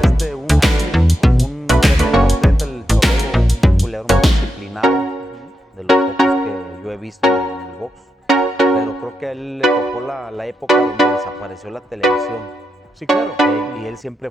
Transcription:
0.00 0.14 B1 loud
0.00 0.46 A3 medium
0.00 0.46 D4 medium
0.00 0.46 F#4 medium
0.00 0.46 B4 loud
0.00 kick loud
0.20 closed hi-hat medium
0.49 0.59 D2 medium
0.49 closed hi-hat medium
0.63 1.24 A3 medium
0.63 1.24 D4 medium
0.63 1.24 F#4 medium
0.63 1.25 B4 medium
0.63 kick loud
0.63 snare loud
0.63 clap loud
0.80 closed hi-hat medium
0.94 1.13 E2 loud
1.10 closed hi-hat medium
1.23 1.43 B2 loud
1.23 kick loud
1.40 closed hi-hat medium
1.69 1.79 B1 loud
1.69 1.86 A3 medium
1.69 1.86 D4 medium
1.69 1.86 F#4 medium
1.69 1.86 B4 loud
1.69 closed hi-hat medium
1.83 2.03 D2 loud
1.83 kick loud
1.83 snare loud
1.83 clap loud
1.99 2.13 A3 medium
1.99 2.14 D4 medium
1.99 2.13 F#4 medium
1.99 2.14 B4 medium
1.99 closed hi-hat medium
2.13 2.33 F#1 medium
2.13 2.86 A#3 medium
2.13 2.86 C#4 medium
2.13 2.86 F#4 medium
2.13 2.86 C#5 loud
2.30 closed hi-hat medium
2.44 2.54 F#1 loud
2.44 kick loud
2.60 closed hi-hat medium
2.89 2.99 A1 medium
2.89 closed hi-hat medium
3.03 3.64 A#3 medium
3.03 3.64 C#4 medium
3.03 3.65 F#4 medium
3.03 3.65 A#4 loud
3.03 kick loud
3.03 snare loud
3.03 clap loud
3.19 closed hi-hat medium
3.34 3.53 A#1 loud
3.50 closed hi-hat medium
3.63 3.83 F#2 loud
3.63 kick loud
3.79 closed hi-hat medium
4.09 4.19 F#1 medium
4.09 4.23 A#3 medium
4.09 4.23 C#4 medium
4.09 4.24 F#4 medium
4.09 4.24 C#5 loud
4.09 closed hi-hat medium
4.24 kick loud
4.24 snare medium
4.83 5.44 C#4 medium
4.83 5.44 F#4 medium
4.83 5.45 A#4 loud
5.89 6.06 C#4 loud
5.89 6.06 F#4 medium
5.89 6.06 A#4 loud
6.19 6.80 C#4 medium
6.19 6.80 F#4 medium
6.19 6.80 A#4 loud
7.23 7.84 C#4 medium
7.23 7.84 F#4 medium
7.23 7.85 A#4 loud
8.29 8.46 C#4 loud
8.29 8.46 F#4 medium
8.29 8.46 A#4 loud
8.59 9.20 C#4 medium
8.59 9.20 F#4 medium
8.59 9.20 A#4 loud
9.63 10.24 D4 medium
9.63 10.24 F#4 medium
9.63 10.25 B4 loud
10.69 10.86 D4 loud
10.69 10.86 F#4 medium
10.69 10.86 B4 loud
10.99 11.60 D4 loud
10.99 11.60 F#4 medium
10.99 11.60 B4 loud
12.03 12.64 D4 medium
12.03 12.64 F#4 medium
12.03 12.65 B4 loud
13.09 13.26 D4 loud
13.09 13.26 F#4 medium
13.09 13.26 C#5 loud
13.39 14.00 D4 loud
13.39 14.00 F#4 medium
13.39 14.00 B4 loud

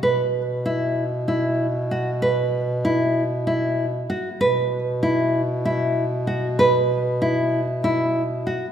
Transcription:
0.03 4.23 B2 medium
0.03 0.41 B4 medium
0.66 1.03 E4 medium
1.28 1.66 E4 medium
1.91 2.10 F#4 medium
2.22 2.60 B4 medium
2.85 3.22 E4 medium
3.47 3.85 E4 medium
4.10 4.28 F#4 medium
4.40 8.71 B2 medium
4.40 4.78 B4 medium
5.03 5.41 E4 medium
5.65 6.03 E4 medium
6.27 6.46 F#4 medium
6.59 6.97 B4 medium
7.22 7.59 E4 medium
7.84 8.22 E4 medium
8.47 8.65 F#4 medium

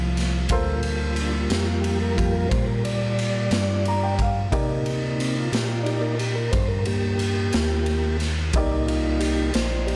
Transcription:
0.00 0.48 C2 loud
0.00 0.47 F3 medium
0.00 0.47 F4 medium
0.00 0.47 A4 medium
0.00 0.47 A#4 soft
0.00 0.47 C5 medium
0.17 snare soft
0.17 ride medium
0.48 1.48 D2 medium
0.48 4.48 G3 medium
0.48 2.15 A#3 soft
0.48 4.49 F4 medium
0.48 1.33 F4 medium
0.48 4.49 A4 medium
0.48 4.49 A#4 medium
0.48 4.50 C5 medium
0.48 kick loud
0.48 ride medium
0.83 ride medium
1.16 ride medium
1.21 1.36 D4 medium
1.34 1.50 F4 medium
1.50 2.48 F2 medium
1.50 1.66 G4 medium
1.50 snare loud
1.50 ride medium
1.65 1.82 F4 medium
1.82 1.99 G4 medium
1.82 ride medium
2.02 2.17 A#4 medium
2.16 2.47 F3 soft
2.16 2.48 A#3 soft
2.16 2.47 F4 medium
2.16 2.34 G4 medium
2.16 kick medium
2.16 ride medium
2.32 2.49 A#4 medium
2.49 3.49 A#2 medium
2.49 2.66 C5 medium
2.49 kick loud
2.49 ride medium
2.68 2.84 A#4 medium
2.85 4.15 D5 medium
2.85 ride medium
3.19 ride medium
3.51 4.49 G2 loud
3.51 snare loud
3.51 ride medium
3.85 4.03 A#5 medium
3.85 ride medium
4.03 4.19 G5 medium
4.19 4.52 F5 medium
4.19 kick medium
4.19 ride medium
4.51 5.50 C3 medium
4.51 5.48 A#3 medium
4.51 5.49 D#4 medium
4.51 8.50 D#4 medium
4.51 8.51 G4 medium
4.51 8.51 A#4 medium
4.51 8.51 D5 medium
4.51 kick loud
4.51 ride medium
4.86 ride medium
5.20 5.36 C4 loud
5.20 ride medium
5.39 5.54 F4 medium
5.52 6.50 A#2 medium
5.52 5.69 G4 medium
5.52 snare loud
5.52 ride medium
5.69 5.85 F4 medium
5.83 6.15 A#3 soft
5.83 6.15 D#4 medium
5.83 6.02 G4 medium
5.83 6.15 D5 soft
5.83 ride medium
6.01 6.18 A#4 medium
6.19 6.36 G4 medium
6.19 ride medium
6.35 6.52 A#4 medium
6.51 7.51 G2 medium
6.51 6.68 C5 medium
6.51 kick loud
6.51 ride medium
6.69 6.85 A#4 loud
6.85 8.17 A#3 medium
6.85 8.17 G4 loud
6.85 ride medium
7.19 ride medium
7.53 8.52 D#2 loud
7.53 snare loud
7.53 ride medium
7.86 ride medium
8.20 snare soft
8.20 ride medium
8.53 9.52 C2 medium
8.53 9.51 A#3 medium
8.53 9.52 D#4 medium
8.53 9.95 D#4 medium
8.53 9.95 G4 medium
8.53 9.95 D5 medium
8.53 kick loud
8.53 ride medium
8.57 9.95 A#4 medium
8.86 9.20 F4 medium
8.86 ride medium
9.20 9.53 G4 loud
9.20 ride medium
9.54 9.95 A#1 medium
9.54 9.88 C5 medium
9.54 snare loud
9.54 ride medium
9.87 9.95 G4 loud
9.87 ride medium

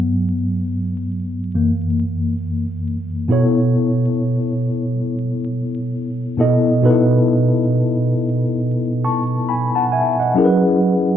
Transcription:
0.00 1.05 G2 soft
0.00 1.05 F#3 soft
0.00 1.05 B3 medium
1.54 2.82 F#2 soft
1.54 2.82 E3 soft
1.54 2.82 A#3 medium
3.28 4.90 B2 medium
3.28 4.91 B3 medium
3.28 4.91 E4 medium
3.28 4.92 A4 medium
3.28 4.92 C#5 medium
6.37 6.78 B2 medium
6.37 6.79 B3 medium
6.37 6.79 E4 medium
6.37 6.80 A4 medium
6.37 6.80 D#5 medium
6.82 8.44 B2 medium
6.82 8.44 B3 medium
6.82 6.91 D#4 medium
6.82 8.45 A4 medium
6.82 8.46 B4 medium
6.90 8.48 E4 medium
9.05 9.46 A5 medium
9.05 9.46 C#6 medium
9.49 9.74 G#5 medium
9.49 9.73 B5 medium
9.75 9.91 F#5 medium
9.75 9.91 A5 medium
9.92 10.17 E5 medium
9.92 10.17 G#5 medium
10.20 10.61 D#5 soft
10.20 10.61 F#5 medium
10.35 11.17 F#3 medium
10.35 11.17 C#4 medium
10.35 11.17 E4 medium
10.35 11.17 G#4 medium
10.35 10.45 A#4 medium
10.45 11.17 B4 medium

